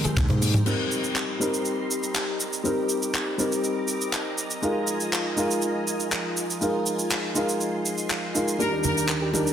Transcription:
Already playing: G#3 C4 G4 A#4 G5 A#5 C6
0.04 G#4, muted fingered electric bass stroke, closed hi-hat, high tom, shaker
0.16 D#2 A#3, kick, clap, closed hi-hat, mid tom, shaker
0.29 G#2 C5, closed hi-hat, mid tom, low conga
0.41 A#3, open hi-hat, shaker
0.54 G4, closed hi-hat, mid tom, muted conga, high conga, shaker
0.65 G3 C4 D#4 G4 A#4 D#5 A#5 C6, crash, shaker
0.91 shaker
1.04 shaker
1.16 clap, shaker
1.40 G3 C4 D#4 A#4, shaker
1.54 shaker
1.65 shaker
1.91 shaker
2.03 shaker
2.15 clap, shaker
2.40 shaker
2.53 shaker
2.63 G3 C4 D#4 A#4 D6, shaker
2.89 shaker
3.02 shaker
3.14 clap, shaker
3.38 G3 C4 D#4 A#4, shaker
3.52 shaker
3.64 shaker
3.88 shaker
4.01 shaker
4.13 clap, shaker
4.38 shaker
4.51 shaker
4.62 G#3 D#4 F4 A#4 G#5, shaker
4.87 shaker
5.00 shaker
5.13 clap, shaker
5.36 G#3 D#4 F4 A#4, shaker
5.51 shaker
5.62 shaker
5.88 shaker
6.00 shaker
6.12 clap, shaker
6.37 shaker
6.50 shaker
6.61 G#3 D#4 F4 A#4 C6, shaker
6.86 shaker
6.99 shaker
7.11 clap, shaker
7.35 G#3 D#4 F4 A#4, shaker
7.49 shaker
7.61 shaker
7.86 shaker
7.98 shaker
8.09 clap, shaker
8.34 G#3 D#4 F4 A#4, shaker
8.48 shaker
8.58 D#3 G3 A#3 D4 D#4 A#4 D5 G5 A#5, shaker
8.72 D4
8.84 D#4 A#4, muted conga, low conga, shaker
8.97 D#4, shaker
9.09 A#4, clap, shaker
9.22 G4
9.33 G3 D4 D#4 A#4, muted conga, shaker
9.47 D4, shaker

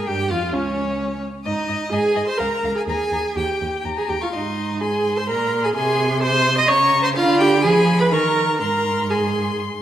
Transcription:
0.07 G2 G4 G5
0.30 F2 F4 F5
0.53 C#2 C#4 C#5
1.45 G#2 D#4 D#5
1.68 G#2 D#5
1.92 G#2 G#4 D#5 G#5
2.16 G#2 D#5
2.27 C5 C6
2.38 C#2 A#4 F5 A#5
2.64 C#2 F5
2.75 G#4 G#5
2.87 D#2 G#4 G#5 A#5
3.12 D#2 A#5
3.36 D#2 G4 G5
3.61 D#2
3.85 D#2 A#5
3.97 G#4 G#5
4.09 D#2 G4 G5
4.21 F4 F5 C#6
4.32 G#2 D#4 D#5 C6
4.80 G#4 G#5 C6
5.17 C5 C6
5.29 A#2 A#4 A#5
5.64 G#4 G#5
5.75 C3 G#4 G#5 C6
6.23 C5 C6
6.58 D#5 D#6
6.68 C#3 C#5 A#5 C#6
7.03 C5 C6
7.16 D3 F4 F5 B5
7.40 G4 G5
7.62 F3 G#4 G#5 B5
7.99 B4 B5
8.11 D#3 A#4 A#5 C#6
8.60 G#2 A#4 A#5 C6
9.10 G#4 G#5 C6

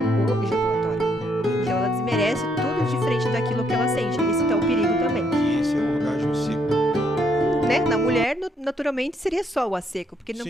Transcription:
Already playing: A3 C4 E4
0.04 A2
0.28 G4
0.52 A4
0.73 E3
1.00 A4
1.21 E3
1.44 B2 G#4
1.66 F#4
2.12 D#3 D#4
2.35 D#4
2.57 D#3 F#4
2.79 B2
3.02 A4
3.25 B4
3.51 B3
3.70 F#4
3.95 B3
4.17 E2 E4
4.40 D4
4.62 E4
4.83 E3 F4
5.09 F2 E4
5.31 E2 D4
5.54 D2
5.77 A3
6.00 A3
6.22 D3
6.46 A3
6.69 D3 A4
6.93 D2 D3 A3 D4 G4
7.17 F4
7.40 D4
7.62 D3 F4
7.86 E4
8.08 D3

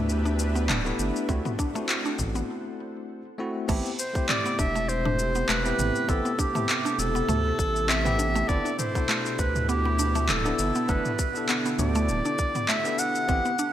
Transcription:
Already playing: D2 A3 B3 D4 E4 G4 B4 E5
0.09 shaker
0.25 D4, shaker
0.39 shaker
0.55 B3, shaker
0.69 D1 A3, clap, mid tom, shaker
0.85 A3 B3 D4 E4, shaker
0.99 G1, shaker
1.16 shaker
1.28 D2 A3 C4 E4 F#4 A4 C5 F#5, kick, shaker
1.45 B3, mid tom, shaker
1.59 D4, kick, shaker
1.74 A3 C4 E4 F#4, shaker
1.89 clap, shaker
2.05 D4, shaker
2.19 A1, kick, mid tom, shaker
2.35 B3, shaker
3.38 A3 C4 E4 F#4
3.68 A1 C3 A3 B3 C4 E4 G4, kick, crash, shaker
3.86 shaker
3.99 C5, shaker
4.13 A3 C4 E4 G4, kick, shaker
4.29 C4 D5, clap, mid tom, shaker
4.46 B3, shaker
4.59 E1 D4 E5, kick, shaker
4.75 A3, shaker
4.89 C5, shaker
5.05 D4, mid tom
5.19 shaker
5.35 B3, shaker
5.49 E1 A3 B4, clap, shaker
5.64 B3 C4 E4 G4, shaker
5.79 A1, mid tom, shaker
5.95 shaker
6.08 A1 B3 C4 E4 G4 A4, kick, shaker
6.25 B3, shaker
6.39 D4 G4, kick, shaker
6.53 A3 B3 C4 E4, mid tom, shaker
6.57 G4
6.69 clap, shaker
6.85 D4, shaker
6.99 E1 A4, shaker
7.15 B3, shaker
7.29 D2 A3, mid tom, shaker
7.59 A1, kick, shaker
7.76 shaker
7.89 C4 E5, clap, shaker
8.05 B3 C4 E4 G4, mid tom, shaker
8.19 D4, shaker
8.35 A3, shaker
8.48 G1 B2 D3 B3 D4 E4 G4 A4 D5, kick, shaker
8.65 D4, shaker
8.78 C5, mid tom, shaker
8.94 B2 B3 D4 E4 A4, kick, shaker
9.09 A3, clap, shaker
9.26 shaker
9.39 D2 B4, kick, shaker
9.56 mid tom, shaker
9.69 B3 G4, shaker
9.85 B3
9.99 D4, shaker
10.15 A3, shaker
10.29 D1 A4, clap, mid tom, shaker
10.45 B3 D4 E4 A4, shaker
10.59 G1, shaker
10.75 B3, shaker
10.88 G1 A3 B3 D4 E4 A4 B4, kick, shaker
11.05 mid tom, shaker
11.19 kick, shaker
11.33 B3 D4 E4 A4, shaker
11.49 B3, clap, shaker
11.66 B3, shaker
11.79 D2 D4 D5, mid tom, shaker
11.95 A3, shaker
12.09 D1, shaker
12.25 D4, shaker
12.39 kick, shaker
12.55 B3, mid tom, shaker
12.69 A3 E5, clap, shaker
12.84 B3 D4 E4 A4, shaker
12.99 F#5, shaker
13.15 shaker
13.28 A1 C3 A3 B3 C4 E4 G4, kick, shaker
13.45 B3, shaker
13.59 D4, shaker

